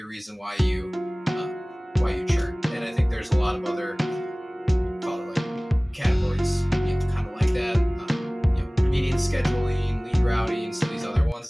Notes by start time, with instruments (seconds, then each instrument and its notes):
0.59 upright piano F#3, kick, closed hi-hat
0.93 upright piano F4, closed hi-hat
1.26 upright piano F#4, snare, closed hi-hat
1.95 upright piano F#3, kick, closed hi-hat
2.29 upright piano F4, kick, closed hi-hat
2.63 upright piano A#3, snare, closed hi-hat
2.98 kick
3.31 upright piano F#3, kick, closed hi-hat
3.66 upright piano F4, closed hi-hat
3.99 upright piano F#4, snare, closed hi-hat
4.68 upright piano F#3, kick, closed hi-hat
5.02 upright piano F4, closed hi-hat
5.35 upright piano A#3, snare, closed hi-hat
5.56 snare
5.71 kick
6.05 fingered electric bass F#1, upright piano F#3, kick, closed hi-hat, crash
6.39 upright piano F4, closed hi-hat
6.72 upright piano F#4, snare, closed hi-hat
7.41 upright piano F#3, kick, closed hi-hat
7.75 upright piano F4, kick, closed hi-hat
8.08 upright piano A#3, snare, closed hi-hat
8.44 fingered electric bass F1, kick
8.77 fingered electric bass F#1, upright piano F#3, kick, closed hi-hat
9.12 upright piano F4, closed hi-hat
9.45 upright piano F#4, snare, closed hi-hat
10.14 fingered electric bass A#1, upright piano F#3, kick, closed hi-hat
10.47 upright piano F4, closed hi-hat
10.81 upright piano A#3, snare, closed hi-hat
11.01 snare
11.16 fingered electric bass D#2, kick